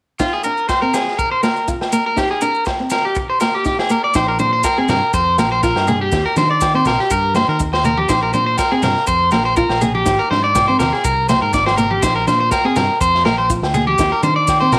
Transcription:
0.19 D#4 F4, kick, snare, low agogo, maracas
0.33 G#4
0.44 D4 A#4, maracas
0.57 maracas
0.69 C5, kick, snare, low agogo, maracas
0.82 C4 A#4
0.94 G#4, snare, low agogo, maracas
1.08 snare
1.19 A#4, kick, maracas
1.31 C5
1.43 A#3 A#4, snare, low agogo, maracas
1.56 maracas
1.68 F4, kick, maracas
1.81 snare, low agogo
1.92 A#3 A#4, maracas
2.06 A#4
2.16 D#4 G4, kick, snare, low agogo, maracas
2.31 G#4
2.41 D4 A#4, maracas
2.54 maracas
2.65 muted clean electric guitar stroke, kick, snare, low agogo, maracas
2.80 C4
2.90 A#4, snare, low agogo, maracas
3.05 G4
3.15 muted clean electric guitar stroke, kick, maracas
3.30 C5
3.40 A#3 A#4, snare, low agogo, maracas
3.55 G4
3.65 D#4 G4, kick, snare, maracas
3.79 G#4, snare, low agogo
3.89 A#3 A#4, maracas
4.04 D5
4.14 A#1 D#4 C5, kick, snare, low agogo, maracas
4.28 A#4
4.39 A#2 D4 C5, high conga, maracas
4.53 C5
4.63 A#4, kick, snare, low agogo, maracas
4.78 C4 G#4
4.88 G2 A#4, snare, low conga, low agogo, maracas
5.13 F2 C5, kick, maracas
5.38 A#1 A#3 A#4, snare, high conga, low agogo, maracas
5.52 C5
5.63 F4 A#4, kick, snare, maracas
5.75 G2, snare, low agogo
5.87 A#3 G#4, low conga, maracas
6.01 G4
6.12 D#2 D#4, kick, snare, low agogo, maracas
6.26 A#4
6.36 D#3 D4 C5, snare, high conga, maracas
6.51 D5
6.61 kick, snare, low agogo, maracas
6.74 C4 C5
6.85 A#1 A#4, snare, low conga, low agogo, maracas
7.00 G4, snare
7.10 G2 A#4, kick, maracas
7.35 A#3 C5, snare, high conga, low agogo, maracas
7.48 D#3 A#4
7.59 D#2 D#4, kick, maracas
7.73 C5, snare, low agogo
7.84 A#3 A#4, low conga, maracas
7.97 G4, high conga
8.09 A#1 D#4 C5, kick, snare, low agogo, maracas
8.23 A#4
8.33 A#2 D4 C5, high conga, maracas
8.46 C5
8.57 A#4, kick, snare, low agogo, maracas
8.71 C4 G#4
8.82 G2 A#4, snare, low conga, low agogo, maracas
8.96 snare
9.07 F2 C5, kick, maracas
9.31 A#1 A#3 A#4, snare, high conga, low agogo, maracas
9.45 C5
9.56 F4 A#4, kick, maracas
9.69 A#1, snare, low agogo
9.81 A#3 G#4, low conga, maracas
9.95 G4, high conga
10.06 G#1 D#4, kick, snare, low agogo, maracas
10.19 A#4
10.31 G#2 D4 C5, snare, high conga
10.44 D5
10.55 kick, snare, low conga, low agogo, maracas
10.68 C4 C5, high conga
10.79 D#2 A#4, snare, low conga, low agogo, maracas
10.93 G#4, snare
11.04 C2 A#4, kick, maracas
11.29 A#3 C5, snare, high conga, low conga, low agogo, maracas
11.42 G#2 A#4
11.53 G#1 D#4 D5, kick, snare, maracas
11.66 C5, snare, high conga, low agogo
11.77 A#3 A#4, low conga, maracas
11.91 G4, high conga
12.02 A#1 D#4 C5, kick, snare, low agogo, maracas
12.16 A#4
12.27 A#2 D4 C5, snare, high conga, maracas
12.40 C5
12.51 A#4, kick, snare, low agogo, maracas
12.65 C4 G#4
12.76 G2 A#4, snare, low conga, low agogo, maracas
13.01 F2 C5, kick, maracas
13.15 snare
13.25 A#1 A#3 A#4, snare, high conga, low agogo
13.38 C5
13.50 F4, kick, maracas
13.62 D2, snare, low agogo
13.74 A#3 G#4, low conga, maracas
13.87 G4, high conga
13.98 D#2 D#4, kick, snare, low agogo, maracas
14.12 A#4
14.23 D#3 D4 C5, high conga, maracas
14.36 D5
14.47 kick, snare, low agogo, maracas
14.60 C4 C5
14.72 A#1 A#4, snare, low conga, low agogo, maracas

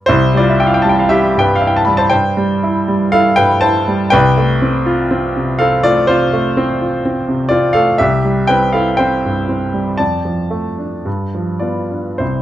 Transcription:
0.06 C2 E4 C5
0.34 G3 D5
0.39 F4
0.50 E5
0.60 E4 G5
0.67 F5
0.74 G5
0.82 G3 A5
0.89 G5
0.99 F5
1.09 E4 G4 E5
1.37 G2 B4 G5
1.56 F5
1.62 E4
1.67 G5
1.76 A5
1.85 G3 B5
1.97 C5 A5
2.10 G2 C5 G5
2.37 G3
2.63 E4
2.88 G3
3.12 E4 A4 F5
3.36 G2 B4 G5
3.61 E4 C5 A5
3.88 G3
4.10 C2 B4 G5
4.38 A3
4.62 C4
4.86 F4
5.11 C4
5.37 C3
5.59 C4 A4 F5
5.83 A3 F4 D5
6.07 C3 F4 C5
6.33 A3
6.57 C4
6.82 F4
7.05 C4
7.29 C3
7.49 C4 F4 D5
7.73 A3 A4 F5
7.98 C2 G4 E5
8.25 G3
8.47 C4 B4 G5
8.73 E4 A4 F5
8.97 C4 C5 G5
9.25 G2
9.49 C4
9.74 G3
9.97 F2 D5 A5
10.25 F3
10.51 A3
10.78 D4
11.05 G2
11.35 F3
11.60 B3 F4 D5
11.91 D4
12.18 C2 C3 E4 C5

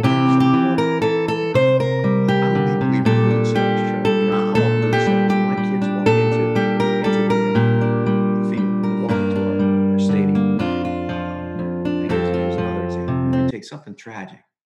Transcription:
0.03 C3 E3 C4 E4 G4
0.28 C4
0.40 G4
0.53 E3
0.78 A#4
1.02 E3 A4
1.28 A4
1.54 C3 C5
1.80 A#4
2.04 G3
2.28 G4
2.55 D3
2.81 C3
3.05 A#2 G3 D4 G4 A4
3.30 D4
3.55 G3 G4
4.05 G3 A4
4.32 G4
4.55 A#2 A4
4.82 D4
4.93 G4
5.07 G3
5.30 G4
5.57 G3
5.82 D4
6.06 A#2 A4
6.31 D4
6.55 G3 G4
6.80 A#4
7.04 G3 A4
7.30 A#4
7.55 A#2 G4
7.81 D4
8.06 G3
8.57 G3
8.83 A#4
9.09 G2 A#3 D4 A#4
9.35 D4
9.59 G3
10.09 D3
10.35 A#3
10.59 F2 D4 F4
10.85 F4
11.09 F3
11.59 F2
11.85 D4
12.09 F2 C4 F4 A4
12.34 F4
12.58 F3
13.08 C3
13.33 C4

